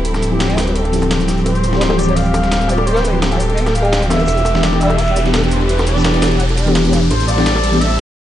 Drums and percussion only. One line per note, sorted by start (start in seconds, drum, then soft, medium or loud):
0.05 closed hi-hat medium
0.14 snare soft
0.14 high bongo medium
0.14 shaker soft
0.23 closed hi-hat medium
0.23 shaker medium
0.39 snare loud
0.39 closed hi-hat medium
0.39 high bongo soft
0.50 closed hi-hat soft
0.57 snare loud
0.57 closed hi-hat medium
0.57 open hi-hat medium
0.57 high bongo medium
0.57 shaker medium
0.67 closed hi-hat soft
0.76 closed hi-hat medium
0.76 closed hi-hat loud
0.84 closed hi-hat soft
0.84 high bongo medium
0.93 closed hi-hat medium
0.93 open hi-hat medium
0.93 shaker medium
1.02 closed hi-hat soft
1.02 high bongo medium
1.11 snare loud
1.11 closed hi-hat medium
1.20 closed hi-hat soft
1.20 shaker soft
1.28 snare soft
1.28 closed hi-hat medium
1.28 high bongo soft
1.28 shaker medium
1.38 closed hi-hat soft
1.46 closed hi-hat medium
1.46 high bongo medium
1.55 closed hi-hat soft
1.55 shaker soft
1.64 closed hi-hat medium
1.64 shaker medium
1.73 snare medium
1.73 high bongo soft
1.81 snare loud
1.81 closed hi-hat medium
1.90 high bongo medium
1.99 closed hi-hat medium
1.99 shaker medium
2.08 closed hi-hat soft
2.16 closed hi-hat loud
2.16 open hi-hat medium
2.16 high bongo soft
2.26 closed hi-hat soft
2.34 closed hi-hat medium
2.34 high bongo medium
2.34 shaker medium
2.43 snare soft
2.43 closed hi-hat soft
2.52 snare loud
2.52 closed hi-hat medium
2.60 high bongo soft
2.60 shaker soft
2.69 closed hi-hat medium
2.69 shaker medium
2.78 high bongo medium
2.87 closed hi-hat medium
2.96 snare soft
2.96 shaker soft
3.04 closed hi-hat medium
3.04 high bongo medium
3.04 shaker medium
3.22 snare loud
3.22 closed hi-hat medium
3.22 high bongo medium
3.31 closed hi-hat soft
3.40 closed hi-hat medium
3.40 open hi-hat medium
3.40 shaker medium
3.49 closed hi-hat soft
3.49 high bongo soft
3.57 closed hi-hat medium
3.66 snare soft
3.66 closed hi-hat soft
3.66 high bongo medium
3.75 closed hi-hat medium
3.75 shaker medium
3.85 closed hi-hat soft
3.93 snare loud
3.93 closed hi-hat medium
3.93 high bongo medium
4.02 closed hi-hat soft
4.02 shaker soft
4.10 snare soft
4.10 closed hi-hat medium
4.10 high bongo medium
4.10 shaker medium
4.20 closed hi-hat soft
4.28 closed hi-hat medium
4.28 high bongo medium
4.37 closed hi-hat soft
4.37 shaker soft
4.45 closed hi-hat medium
4.45 high bongo medium
4.45 shaker medium
4.55 snare medium
4.63 snare loud
4.63 closed hi-hat medium
4.73 high bongo medium
4.81 closed hi-hat medium
4.81 shaker medium
4.90 closed hi-hat soft
4.90 high bongo medium
4.98 closed hi-hat medium
4.98 open hi-hat medium
5.08 closed hi-hat soft
5.16 closed hi-hat medium
5.16 high bongo soft
5.16 shaker medium
5.26 snare soft
5.26 closed hi-hat soft
5.33 snare loud
5.33 closed hi-hat medium
5.33 high bongo medium
5.43 shaker soft
5.51 closed hi-hat medium
5.51 shaker medium
5.61 high bongo soft
5.69 closed hi-hat medium
5.79 snare soft
5.79 high bongo medium
5.79 shaker soft
5.87 closed hi-hat medium
5.87 shaker medium
6.04 snare loud
6.04 closed hi-hat medium
6.04 high bongo soft
6.14 closed hi-hat soft
6.22 snare loud
6.22 closed hi-hat medium
6.22 open hi-hat medium
6.22 high bongo medium
6.22 shaker medium
6.32 closed hi-hat soft
6.40 closed hi-hat medium
6.49 closed hi-hat soft
6.49 high bongo soft
6.57 closed hi-hat medium
6.57 open hi-hat medium
6.57 shaker medium
6.67 closed hi-hat soft
6.67 high bongo medium
6.75 snare loud
6.75 closed hi-hat medium
6.85 closed hi-hat soft
6.85 shaker soft
6.93 snare soft
6.93 closed hi-hat medium
6.93 high bongo soft
6.93 shaker medium
7.03 closed hi-hat soft
7.11 closed hi-hat medium
7.11 high bongo medium
7.20 closed hi-hat soft
7.20 shaker soft
7.28 closed hi-hat medium
7.28 shaker medium
7.37 snare medium
7.37 high bongo soft
7.46 snare loud
7.46 closed hi-hat medium
7.56 high bongo medium
7.64 closed hi-hat medium
7.64 shaker medium
7.73 closed hi-hat soft
7.81 closed hi-hat medium
7.81 open hi-hat medium
7.81 high bongo soft
7.91 closed hi-hat soft